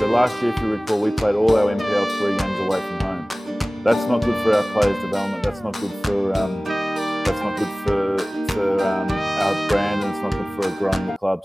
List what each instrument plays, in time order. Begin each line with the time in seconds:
Already playing: steel-string acoustic guitar C3 G3 C4 D#4 G4, grand piano D#4 G4 C5
0.00 trumpet C5
0.26 steel-string acoustic guitar G3 C4 D#4 G4, trumpet G4, tambourine
0.57 kick
0.87 steel-string acoustic guitar G3 C4 D#4 G4, clap, tambourine
1.02 steel-string acoustic guitar C4 D#4 G4
1.17 steel-string acoustic guitar G3 C4 D#4 G4, kick, clap
1.47 steel-string acoustic guitar G3 A#3 D4 A4, grand piano A3 D4 G4 A4 D5, kick, tambourine
1.53 grand piano A#3
1.79 steel-string acoustic guitar G2 D3 G3 A#3 D4 A4, trumpet D5
2.10 tambourine
2.39 trumpet C5, kick, clap
2.69 steel-string acoustic guitar G3 A#3 D4 A4, trumpet G4, tambourine
3.00 kick
3.30 steel-string acoustic guitar G3 A#3 D4 A4, clap, tambourine
3.46 steel-string acoustic guitar G3 A#3 D4 A4
3.60 steel-string acoustic guitar G3 A#3 D4 A4, kick, clap
3.90 steel-string acoustic guitar G3 A#3 D4 A4, grand piano A#3 D4 G4 A5, tambourine
3.94 grand piano D5
4.22 steel-string acoustic guitar G2 D3 G3 A#3 D4 A4, trumpet D5, kick
4.53 tambourine
4.82 trumpet C5, kick, clap
5.13 steel-string acoustic guitar G3 A#3 D4, trumpet A#4, tambourine
5.44 kick
5.73 steel-string acoustic guitar G3 A#3 D4 A4, clap, tambourine
5.89 steel-string acoustic guitar G3 A#3 D4 A4
6.04 steel-string acoustic guitar G3 A#3 D4 A4, kick, clap
6.34 steel-string acoustic guitar G3 A#3 D#4 G4, grand piano D#4 G4, kick, tambourine
6.38 grand piano A#4
6.65 steel-string acoustic guitar D#3 G3 A#3 D#4 G4, mandolin G3 G5
6.69 trumpet D#5
6.95 mandolin A#4, trumpet D5, tambourine
7.26 trumpet C5, mandolin F5, kick, clap
7.41 mandolin G5
7.55 steel-string acoustic guitar G3 A#3 D#4 G4, mandolin D#4, trumpet G4, tambourine
7.87 mandolin A#4, kick
8.17 steel-string acoustic guitar G3 A#3 D#4 G4, mandolin G5, clap, tambourine
8.33 steel-string acoustic guitar A#3 D#4 G4
8.48 steel-string acoustic guitar G3 A#3 D#4 G4, mandolin A#4, kick, clap
8.77 steel-string acoustic guitar G3 A#3 D#4 G4, grand piano D#4 G4 A#4, mandolin G5, tambourine
9.08 steel-string acoustic guitar D#3 G3 A#3 D#4 G4, mandolin G3 G5, trumpet D#5, kick
9.40 mandolin A#4, tambourine
9.70 trumpet C5, mandolin G5, kick, clap
10.00 steel-string acoustic guitar G3 A#3 D#4 G4, mandolin D#4, trumpet G4, tambourine
10.32 mandolin A#4, kick
10.61 steel-string acoustic guitar G3 A#3 D#4 G4, mandolin G5, clap, tambourine
10.76 steel-string acoustic guitar A#3 D#4 G4
10.92 steel-string acoustic guitar G3 A#3 D#4 G4, mandolin A#4, grand piano G5, kick, clap
11.08 grand piano F5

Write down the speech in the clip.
So last year if you recall we played all our npl three games away from home that's not good for our players development that's not good for um, that's not good for for um, our brand and it's not good for growing the club.